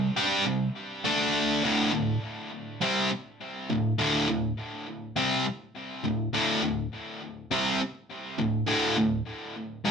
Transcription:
0.17 G3 D4 G4
0.45 C3 G3
1.05 D3 A3 D4
1.63 D2 A2 D3
1.92 D2 A2
2.81 C3 G3 C4
3.70 D2 A2
3.98 D2 A2 D3
4.28 D2 A2
5.16 C3 G3 C4
6.04 D2 A2
6.33 D2 A2 D3
6.63 D2 A2
7.51 C3 G3 C4
8.39 D2 A2
8.67 D2 A2 D3
8.96 D2 A2
9.85 G#2 D#3 G#3

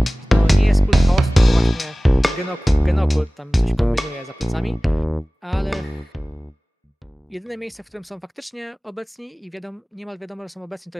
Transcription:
0.06 closed hi-hat
0.31 G#1, mid tom
0.49 G1, closed hi-hat, mid tom
0.93 F1, floor tom, open hi-hat
1.18 floor tom
1.36 A#1, kick, closed hi-hat, crash
1.80 closed hi-hat
2.05 C2, kick
2.24 cross-stick, closed hi-hat
2.67 D2, kick, closed hi-hat
3.10 closed hi-hat
3.54 A#1, kick, closed hi-hat
3.79 A#2, kick
3.97 cross-stick, closed hi-hat
4.41 A#1, closed hi-hat
4.84 D#2, kick
5.53 D2, kick
5.73 cross-stick
6.15 D2, kick
6.84 D2
7.02 D2, kick
7.45 F2, cross-stick
7.70 A1, kick
7.89 C2, kick

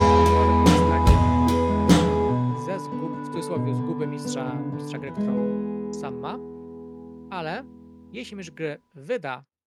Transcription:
Already playing: E2 B2 E3 G#3 B3 G#4
0.04 E3
0.24 E3 G#3 B3 G#4, ride
0.45 G#3
0.65 E3 G#3 B3 G#4, snare, ride
0.85 E3 G#3 B3 G#4
1.05 E2 B2 E3 G#3 B3 G#4, kick, ride
1.27 E3
1.46 E3 G#3 B3 G#4, ride
1.68 G#3
1.87 E3 G#3 B3 G#4, snare, ride
2.08 E3 G#3 B3 G#4
2.28 B2
2.49 D3
2.71 D4
2.92 B3
3.13 D4
3.34 A4
3.55 B2
3.78 D3
4.01 D4
4.25 B3
4.47 C#3
4.72 D3
4.97 E2
5.07 E3
5.17 G#3
5.27 B3
5.37 G#4

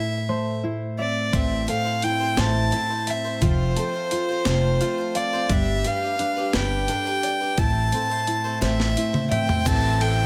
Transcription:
Already playing: A2 E4 A4 C5 E5
0.29 A3 C5
0.63 E4 C5
0.99 C4 D5 E5
1.33 A1 A2 E3 A3 C4 E4 C5 E5, kick, closed hi-hat
1.67 A3 C4 E4 A4 C5 F5, closed hi-hat
1.84 A3 C4 E4 C5
2.02 E4 G5, closed hi-hat
2.20 A3 C4 E4 C5
2.37 A1 A2 E3 A3 C4 E4 C5 A5, snare, closed hi-hat
2.71 A3 C4 E4 C5, closed hi-hat
2.89 A3 C4 E4 C5
3.07 C4 E5, closed hi-hat
3.24 A3 C4 E4 C5
3.41 F1 F3 A3 C4 F4 C5, kick, closed hi-hat
3.76 A3 C4 F4 A4 C5, closed hi-hat
3.94 C4 F4 C5
4.11 F4, closed hi-hat
4.29 C4 F4 C5
4.45 F1 F3 A3 C4 F4 C5, snare, closed hi-hat
4.81 A3 C4 F4 A4 C5, closed hi-hat
4.98 C4 F4 C5
5.15 C4 D5 F5, closed hi-hat
5.33 C4 F4 C5
5.49 G1 G3 D4 G4 B4 E5, kick, closed hi-hat
5.84 G3 D4 G4 B4 F5, closed hi-hat
6.02 D4 G4 B4
6.19 D4 B4, closed hi-hat
6.36 D4 G4 B4
6.53 G1 D4 G4 B4 G5, snare, closed hi-hat
6.88 G3 D4 G4 A4 B4, closed hi-hat
7.05 D4 G4 B4
7.23 G4 D5, closed hi-hat
7.40 D4 G4 B4
7.57 A1 A2 E3 A3 C4 E4 C5 A5, kick, closed hi-hat
7.92 A3 C4 E4 A4 C5, closed hi-hat
8.09 A3 C4 E4 C5
8.27 E4, closed hi-hat
8.44 A3 C4 E4 C5
8.61 A1 A2 E3 A3 C4 E4 C5 E5, snare, closed hi-hat
8.80 snare
8.96 A3 C4 E4 C5, closed hi-hat
9.13 A3 C4 E4 C5, mid tom
9.31 C4 E5 G5, closed hi-hat, mid tom
9.47 A3 C4 E4 C5, floor tom
9.65 A1 A2 C3 E3 A3 C4 E4 C5 A5, kick, crash, ride, shaker
10.00 A4 G5, ride

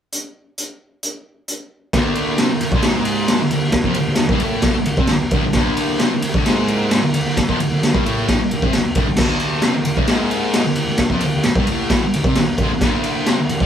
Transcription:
0.12 closed hi-hat
0.58 closed hi-hat
1.03 closed hi-hat
1.48 closed hi-hat
1.93 D2 D3, kick, snare, ride
2.15 ride
2.38 C3 C4, snare, ride
2.53 D2
2.61 D2, ride
2.72 D2 D3, kick
2.82 G#2, snare, ride
2.87 G#3
3.05 ride
3.28 snare, ride
3.42 D2
3.51 D2, ride
3.63 D2
3.72 kick, snare, ride
3.84 F2 F3, kick
3.94 D2, ride
4.09 D2
4.15 snare, ride
4.20 D2
4.29 G2 G3, kick
4.40 A2 A3, ride
4.62 kick, snare, ride
4.75 muted distorted electric guitar stroke
4.86 D2, ride
4.97 C3 C4, kick
5.07 D2, snare, ride
5.31 D2 D3, kick, ride
5.45 muted distorted electric guitar stroke
5.53 D2 D3, kick, snare, ride
5.77 ride
5.99 C3 C4, snare, ride
6.13 D2
6.22 D2, ride
6.34 D2 D3, kick
6.46 G#2 G#3, snare, ride
6.68 ride
6.91 snare, ride
7.03 D2
7.14 D2, ride
7.26 D2
7.37 kick, snare, ride
7.49 F2 F3, kick
7.60 D2, ride
7.72 D2
7.83 D2, snare, ride
7.94 G2 G3, kick
8.05 A2 A3, ride
8.28 kick, snare, ride
8.41 muted distorted electric guitar stroke
8.51 D2, ride
8.62 C3 C4, kick
8.73 D2, snare, ride
8.95 D2 D3, kick, ride
9.08 muted distorted electric guitar stroke
9.16 D2 D3, kick, snare, crash
9.40 ride
9.62 C3 C4, snare, ride
9.74 D2
9.85 D2, ride
9.97 D2 D3, kick
10.07 G#2 G#3, snare, ride
10.31 ride
10.53 snare, ride
10.65 D2
10.76 D2, ride
10.89 D2
10.97 kick, snare, ride
11.10 F2 F3, kick
11.21 ride
11.25 D2
11.36 D2
11.43 D2, snare, ride
11.56 G2 G3, kick
11.67 A2 A3, ride
11.90 kick, snare, ride
12.04 muted distorted electric guitar stroke
12.14 D2, ride
12.24 C3 C4, kick
12.35 D2, snare, ride
12.58 D2, kick, ride
12.62 D3
12.73 muted distorted electric guitar stroke
12.81 D2 D3, kick, snare, ride
13.04 ride
13.26 C3 C4, snare, ride
13.40 D2
13.49 D2, ride
13.60 D2 D3, kick

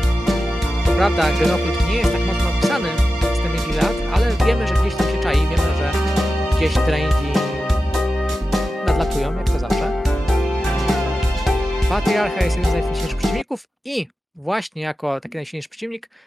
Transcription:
Already playing: A#1 A#2 F3 A#3 D4 F4 A#4 F5 D6
0.03 F3 F4, kick, closed hi-hat
0.26 A1 G3 F4 G4 A#4 D5, snare, closed hi-hat
0.62 A#1 D3 D4, kick, closed hi-hat
0.85 D2 F3 F4 A#4 D5, kick, closed hi-hat
1.22 C2 F3 F4, snare, closed hi-hat
1.34 snare
1.44 D2 F4 A#4 D5, snare, closed hi-hat
1.80 A1, kick, closed hi-hat
2.04 A#1 A#2 F4 A#4 D5, kick, closed hi-hat
2.39 kick, closed hi-hat
2.52 A#1
2.62 F4 A#4 D5, snare, closed hi-hat
2.81 C2
2.98 C2, kick, closed hi-hat
3.21 A#1 F4 A#4 D5, kick, closed hi-hat
3.58 snare, closed hi-hat
3.69 F1, snare
3.81 F4 A#4 D5, snare, closed hi-hat
3.99 F1
4.16 B1, kick, closed hi-hat
4.29 snare
4.40 C2 C3 G3 C4 D#4 G4 C5 D#5 A#5, kick, closed hi-hat
4.75 F3 F4, kick, closed hi-hat
4.99 A#1 G3 G4 C5 D#5, snare, closed hi-hat
5.34 C2 D#3 D#4, kick, closed hi-hat
5.57 D#2 F3 F4 G4 C5 D#5, kick, closed hi-hat
5.93 D2 G3 G4, snare, closed hi-hat
6.06 snare
6.16 G4 C5 D#5, snare, closed hi-hat
6.52 D#2, kick, closed hi-hat
6.64 snare
6.75 C2 C3 G4 C5 D#5, kick, closed hi-hat
7.11 kick, closed hi-hat
7.23 C2
7.34 G4 C5 D#5, snare, closed hi-hat
7.53 D2
7.70 D2, kick, closed hi-hat
7.93 C2 G4 C5 D#5, closed hi-hat
8.29 snare, closed hi-hat
8.41 G1
8.52 G4 C5 D#5, snare, closed hi-hat
8.87 F1 A3 F4 G4 A4 F5, kick, closed hi-hat
8.99 E1, snare
9.11 F1, closed hi-hat
9.47 F3 F4, kick, closed hi-hat
9.69 F1 G3 G4 A4 F5, snare, closed hi-hat
10.05 G1 D3 D4 F4 C5 A5, kick, closed hi-hat
10.28 C2 F3 F4 G4 A4 G5, kick, closed hi-hat
10.64 A#1 G3 G4, closed hi-hat
10.78 snare
10.87 C2 G4 A4 F5, snare, closed hi-hat
11.23 E1 D#4, kick, closed hi-hat
11.36 snare
11.46 F1 G4 A4 G5, kick, closed hi-hat
11.82 kick, closed hi-hat
11.94 F1
12.05 G4 A4 F5, snare, closed hi-hat
12.23 A1
12.41 A1, kick, closed hi-hat
12.63 G1 G4 A4 F5, kick, closed hi-hat
13.00 snare, closed hi-hat
13.11 F1
13.23 F1 G4 A4 F5, snare, closed hi-hat

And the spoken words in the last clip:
Co prawda, genokult nie jest tak mocno opisany w systemie Gilead, ale wiemy, że gdzieś tam się czai, wiemy, że gdzieś trendzi nadlatują, jak to zawsze. E, Patriarcha jest jednym z najsilniejszych przeciwników i właśnie jako taki najsilniejszy przeciwnik